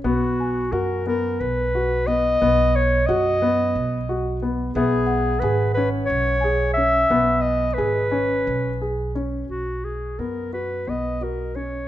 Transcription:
X:1
M:7/8
L:1/8
Q:1/4=89
K:B
V:1 name="Celesta"
z g4- g z | z6 z | e f4 g2- | g3 g4- |
g z6 |]
V:2 name="Clarinet"
F2 A A B2 d- | d c d4 z | G2 B B c2 e- | e d B4 z |
F G A B d A c |]
V:3 name="Grand piano"
B,2 F B,2 F B, | B,2 F B,2 F B, | B,2 G C2 G C | B,2 G C2 G C |
z2 B, F B, F C |]
V:4 name="Upright bass" clef=bass
B,,,2 F,,2 B,,,3 | B,,,2 F,,2 B,,,3 | B,,,2 G,,,2 B,,,3 | B,,,2 G,,,2 B,,,3 |
B,,,2 F,,2 B,,,3 |]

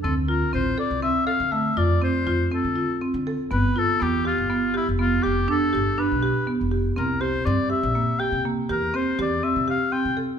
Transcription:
X:1
M:7/4
L:1/16
Q:1/4=121
K:Dm
V:1 name="Oboe"
A2 B2 c2 d2 e2 f2 e2 d2 c4 A4 z4 | =B2 A2 G2 F4 E2 F2 G2 A4 B4 z4 | B2 c2 d2 e4 g2 z2 B2 c2 d2 e2 f2 g2 z2 |]
V:2 name="Marimba"
C2 F2 C2 A2 C2 A2 A,2 F2 C2 F2 C2 F2 C2 A2 | =B,2 F2 B,2 G2 B,2 G2 B,2 G2 D2 G2 D2 G2 B,2 G2 | C2 G2 C2 G2 B,2 G2 B,2 G2 C2 G2 C2 G2 C2 A2 |]
V:3 name="Upright bass" clef=bass
D,,4 A,,,2 z C,,2 z2 D,3 F,,2 z2 F,,2 z D,2 z2 D,2 z | G,,,2 z2 E,,3 G,,,4 F,,,3 F,,,2 z2 G,,,2 z =B,,,2 z2 F,,,3 | C,,4 G,,2 z B,,,2 z2 C,3 E,,2 z2 E,,2 z C,2 z2 C,2 z |]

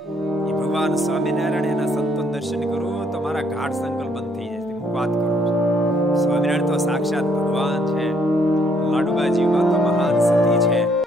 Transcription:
X:1
M:6/8
L:1/16
Q:3/8=55
K:Bb
V:1 name="French horn"
G4 F2 ^F4 A2 | G6 z6 | F4 d2 c4 B2 | A4 G2 E6 |
F4 e2 d4 c2 |]
V:2 name="French horn"
E12 | B,8- B, z3 | D12 | E6 E6 |
E6 D4 z2 |]
V:3 name="French horn" clef=bass
G,6 A,6 | B,6 C2 B,2 A,2 | F,12 | G,6 G,6 |
A,3 G,3 F,4 z2 |]
V:4 name="French horn" clef=bass
E,6 D,6 | G,,8- G,,2 z2 | B,,6 D,6 | E,12 |
F,6 B,,4 z2 |]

